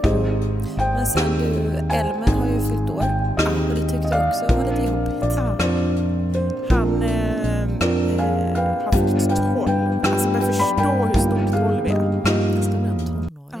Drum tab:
HH |xxxxxx|xxxxxx|xxxxxx|xxxxxx|
SD |---r--|---r--|---r--|---r--|
BD |o-----|o-----|o-----|o-----|

HH |xxxxxx|xxxxxx|
SD |---r--|---r--|
BD |o-----|o-----|